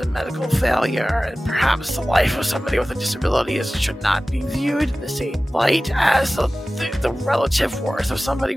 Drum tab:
CC |------------------------------------------------|------------------------------------------------|------------------------------------------------|x-----------------------------------------------|
HH |x-----o-----x-----o-----x-----o-----x-----o-----|x-----o-----x-----o-----x-----o-----x-----o-----|x-----o-----x-----o-----x-----o-----x-----o-----|------o-----x-----o-----x-----o-----x-----o-----|
SH |x--x--x--x--x--x--x--x--x--x--x--x--x--x--x--x--|x--x--x--x--x--x--x--x--x--x--x--x--x--x--x--x--|x--x--x--x--x--x--x--x--x--x--x--x--x--x--x--x--|---x--x--x--x--x--x--x--x--x--x--x--x--x--x--x--|
CP |---------x--x-----------------------x-----------|---------x--x-----------------------x-----------|---------x--x-----------------------------------|---------x--x-----------------------x-----------|
SD |------------o-----------------------o-----------|------------o-----------------------o-----------|------------o-----------------------o-o-o-o-o-o-|------------o-----------------------o-----------|
BD |o-----------o-----------o-----------o-----------|o-----------o-----------o-----------o-----------|o-----------o-----------o-----------o-----------|o-----------o-----------o-----------o-----------|